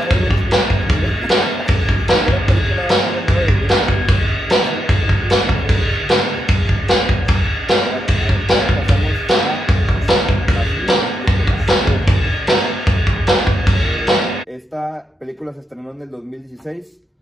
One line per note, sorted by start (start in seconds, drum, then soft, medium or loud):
0.10 kick loud
0.10 crash medium
0.31 kick medium
0.51 snare loud
0.51 crash medium
0.70 kick medium
0.89 kick loud
0.89 crash medium
1.29 snare loud
1.29 crash medium
1.68 kick loud
1.68 crash medium
1.89 kick medium
2.08 snare loud
2.08 crash medium
2.28 kick medium
2.48 kick loud
2.48 crash medium
2.89 snare loud
2.89 crash medium
3.28 kick loud
3.28 crash medium
3.48 kick medium
3.69 snare loud
3.69 crash medium
3.88 kick medium
4.09 kick loud
4.09 crash medium
4.50 snare loud
4.50 crash medium
4.89 kick loud
4.89 crash medium
5.09 kick medium
5.30 snare loud
5.30 crash medium
5.49 kick medium
5.69 kick loud
5.69 crash medium
6.09 snare loud
6.09 crash medium
6.48 kick loud
6.48 crash medium
6.69 kick medium
6.88 snare loud
6.88 crash medium
7.09 kick medium
7.28 kick loud
7.28 crash medium
7.68 snare loud
7.68 crash medium
8.08 kick loud
8.08 crash medium
8.29 kick medium
8.48 snare loud
8.48 crash medium
8.69 kick medium
8.88 kick loud
8.88 crash medium
9.28 snare loud
9.28 crash medium
9.69 kick loud
9.69 crash medium
9.89 kick medium
10.08 snare loud
10.08 crash medium
10.29 kick medium
10.48 kick loud
10.48 crash medium
10.88 snare loud
10.88 crash medium
11.27 kick loud
11.27 crash medium
11.47 kick medium
11.67 snare loud
11.67 crash medium
11.87 kick medium
12.08 kick loud
12.08 crash medium
12.47 snare loud
12.47 crash medium
12.87 kick loud
12.87 crash medium
13.07 kick medium
13.27 snare loud
13.27 crash medium
13.47 kick medium
13.67 kick loud
13.67 crash medium
14.07 snare loud
14.07 crash medium